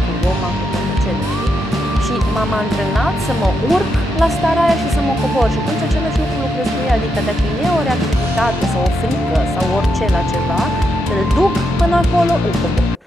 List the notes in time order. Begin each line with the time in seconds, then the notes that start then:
Already playing: A#2 D3 F3 D4 F4 A#4 F5 C6
0.00 A#1 F3 A#3 C4
0.23 G1 G2 D3 F3 G3 A#3 D4 G4 F5 A#5, kick, crash
0.47 G1 F3 G3 A#3 D4 G4
0.72 G1 D3 G3 A#3 D4 G4, snare, open hi-hat
0.95 C2 G2 D3 A#3 D4 G4, kick
1.00 G3
1.20 G1 G2 D3 F3 G3 A#3 G4 D6, open hi-hat
1.25 D4
1.46 G1 G2 D3 F3 G3 A#3 D4 G4, kick
1.71 D2 D3 F3 G3 A#3 D4 G4 D6, snare, open hi-hat
1.95 A#3 D4 G4, kick
2.00 G3
2.19 G1 G2 D3 F3 G3 C6, kick, open hi-hat
2.23 A#3 D4 G4
2.35 snare
2.45 F3 G3 A#3 D4 G4 A#5
2.70 G1 D3 G3 A#3 D4 G4, snare, open hi-hat
2.74 D4
2.94 G1 G2 D3 G3 A#3 D4 G4, kick
3.19 G1 G2 D3 F3 G3 A#3 D4, open hi-hat
3.23 G4
3.44 G1 G2 D3 F3 G3 A#3 D4 G4, kick
3.69 F1 D3 F3 G3 A#3 D4 G4, snare, open hi-hat
3.93 G1 G3 A#3 D4 G4, kick
4.18 D2 D3 F3 A3 D4 F4 A4 F5 C6, kick, open hi-hat
4.42 D2 F3 A3 D4 F4
4.68 D2 D3 F3 A3 C4 D4 F4, snare, open hi-hat
4.91 G2 D3 A3 D4 F4, kick
4.96 F3
5.17 D2 D3 F3 A3 D4 F4 A5, open hi-hat
5.41 D2 D3 F3 A3 D4 F4, kick
5.56 A5
5.65 A2 D3 F3 A3 D4 F4, snare, open hi-hat
5.70 F5
5.89 A3 D4 F4 F5, kick
5.93 F3
6.16 D2 D3 F3 A3 D4 F4, kick, open hi-hat
6.30 snare
6.38 F3 A3 D4 F4
6.43 F3
6.64 D2 D3 F3 A3 C4 D4 F4, snare, open hi-hat
6.87 D2 D3 A3 D4 F4, kick
6.92 F3
7.13 D2 D3 F3 A3 D4 F4, open hi-hat
7.37 D2 D3 F3 A3 D4 F4, kick
7.62 C2 D3 F3 A3 D4 F4, snare, open hi-hat
7.85 E2 A3 D4 F4, snare
7.90 F3
8.02 snare
8.11 F1 F2 C3 F3 A3 C4 D4 A4 F5 C6, kick, crash
8.36 F1 A4, ride
8.61 C2 C3 F3 A3 C4 D4 G5, snare, ride
8.85 F1 F3 A3 C4 F5, kick, ride
9.11 D2 C4 F5, ride
9.34 F3 A3 C4 D4, kick, ride
9.59 F1 C3 F3 A3 C4 A4 A5, snare, ride
9.84 D4, kick, ride
10.08 F1 F2 C3 F3 A3 C4 A5, kick, ride
10.33 F1 A4, ride
10.57 F1 C3 F3 A3 C4 D4, snare, ride
10.81 F3 A3 C4, kick, ride
11.06 F1 C4 C6, ride
11.30 F3 A3 C4 D4, kick, ride
11.54 F1 C3 F3 A3 C4 A4, snare, ride
11.79 C2 D4, kick, ride
12.03 A#1 A#2 F3 A#3 D4 A#4 C6, kick, ride
12.17 snare
12.28 A#1 D4, ride
12.52 F1 A#2 F3 A#3 C4 D4, snare, ride
12.77 A#1 F3 A#3 D4, kick, ride